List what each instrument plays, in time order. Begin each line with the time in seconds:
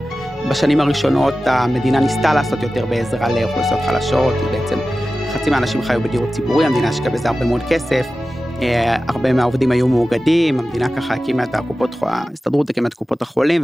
Already playing: double bass section E1, cello section E2, viola section B4
0.10 double bass section F#1, cello section F#2, viola section A4, violin section F#5 C#6
0.37 violin section C#5 A5
0.63 violin section A4 F#5
0.89 double bass section G#1, cello section G#2, viola section G#4, violin section G#4 F5
1.16 violin section F#4 D#5
1.42 violin section G#4 F5
1.68 double bass section A1, cello section A2, viola section F#4, violin section A4 F#5
2.46 double bass section G#1, cello section G#2, viola section A4
2.74 viola section B4
3.00 viola section C#5
3.27 double bass section F#1, cello section F#2, viola section A4, violin section D5 A5
3.53 violin section A4 F#5
3.81 violin section G#4 E5
4.07 violin section F#4 D5
4.34 violin section E4 C#5
4.61 violin section F#4 D5
4.86 double bass section G#1, cello section G#2, viola section G#4, violin section G#4 E5
5.13 viola section F#4
5.38 viola section E4
5.66 double bass section A1, cello section A2, viola section C#5
5.92 viola section A4
6.19 viola section G#4
6.46 double bass section D2, cello section D3, viola section F#4, violin section D5 B5
6.75 violin section C#5 A5
7.01 violin section A4 F#5
7.27 double bass section B1, cello section B2, viola section D4, violin section G#4 E5
7.57 violin section F#4 D5
7.86 violin section G#4 E5
8.14 double bass section E1, cello section E2, viola section E4, violin section E4 C#5
9.03 violin section G#4
9.33 violin section C#5
9.62 violin section B4
9.87 double bass section A1, cello section A2, violin section A4
10.43 violin section G#4 C#6
10.68 double bass section E1, cello section E2, viola section C#4, violin section F#4
10.97 violin section E4
11.23 violin section E4 C#6
11.49 double bass section B1, cello section B2, viola section B3, violin section D4
11.80 violin section E4
12.05 violin section G#4 G#5